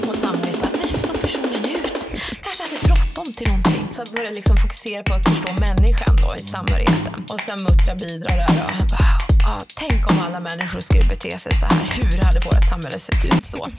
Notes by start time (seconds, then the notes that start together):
0.03 kick, snare, closed hi-hat
0.14 snare
0.23 snare, closed hi-hat
0.34 snare
0.43 kick, snare, closed hi-hat
0.54 snare
0.63 snare, closed hi-hat
0.74 snare
0.84 kick, snare, closed hi-hat
0.94 snare
1.04 snare, closed hi-hat
1.14 snare
1.24 kick, snare, closed hi-hat
1.35 snare
1.44 snare
1.55 snare, closed hi-hat
1.64 kick, snare, closed hi-hat
1.75 snare
1.84 snare, closed hi-hat
1.95 snare
2.65 snare
2.76 snare
2.85 kick, closed hi-hat, crash
2.96 finger snap
3.16 closed hi-hat
3.25 closed hi-hat
3.45 finger snap, kick, closed hi-hat
3.66 snare, clap, closed hi-hat
4.06 closed hi-hat
4.16 finger snap
4.26 closed hi-hat
4.37 closed hi-hat
4.46 kick, closed hi-hat
4.57 finger snap
4.77 closed hi-hat
4.86 closed hi-hat
5.06 finger snap, kick, closed hi-hat
5.27 snare, clap, closed hi-hat
5.47 finger snap
5.57 kick
5.67 closed hi-hat
5.78 kick
5.87 closed hi-hat
5.98 finger snap, closed hi-hat
6.07 kick, closed hi-hat
6.18 finger snap
6.38 closed hi-hat
6.47 closed hi-hat
6.68 finger snap, kick, closed hi-hat
6.88 snare, clap, closed hi-hat
7.28 closed hi-hat
7.39 finger snap
7.48 closed hi-hat
7.59 closed hi-hat
7.68 kick, closed hi-hat
7.79 finger snap
7.99 closed hi-hat
8.08 closed hi-hat
8.29 finger snap, kick, closed hi-hat
8.49 snare, clap, closed hi-hat
8.69 finger snap
8.80 kick
8.89 closed hi-hat
9.00 kick
9.09 closed hi-hat
9.20 finger snap, closed hi-hat
9.29 kick, closed hi-hat
9.40 finger snap
9.60 closed hi-hat
9.70 closed hi-hat
9.90 finger snap, kick, closed hi-hat
10.10 snare, clap, closed hi-hat
10.50 closed hi-hat
10.61 finger snap
10.70 closed hi-hat
10.81 closed hi-hat
10.90 kick, closed hi-hat
11.01 finger snap
11.21 closed hi-hat
11.31 closed hi-hat
11.51 finger snap, kick, closed hi-hat
11.71 snare, clap, closed hi-hat
11.91 finger snap
12.02 kick
12.11 closed hi-hat
12.22 kick
12.31 closed hi-hat
12.42 finger snap, closed hi-hat
12.52 kick, closed hi-hat
12.62 finger snap
12.82 closed hi-hat
12.92 closed hi-hat
13.12 finger snap, kick, closed hi-hat
13.32 snare, clap, closed hi-hat